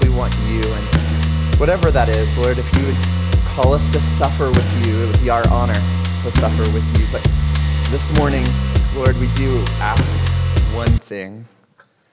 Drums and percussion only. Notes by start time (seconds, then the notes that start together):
0.02 kick, ride
0.32 ride
0.63 ride
0.93 snare, ride
1.23 ride
1.53 kick, ride
1.83 kick, ride
2.13 ride
2.44 ride
2.74 snare, ride
3.03 ride
3.32 kick, ride
3.63 kick, ride
3.93 ride
4.24 ride
4.54 snare, ride
4.84 ride
5.14 kick, ride
5.44 kick, ride
5.74 ride
6.05 ride
6.35 snare, ride
6.65 ride
6.95 kick, ride
7.25 kick, ride
7.55 ride
7.85 ride
8.15 snare, ride
8.46 ride
8.75 kick, ride
9.06 kick, ride
9.36 ride
9.67 ride
9.97 snare, ride
10.27 ride
10.56 kick, ride
10.87 kick, ride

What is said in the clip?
We want you. And whatever that is, Lord, if you would call us to suffer with you, it would be our honor to suffer with you. But this morning, Lord, we do ask one thing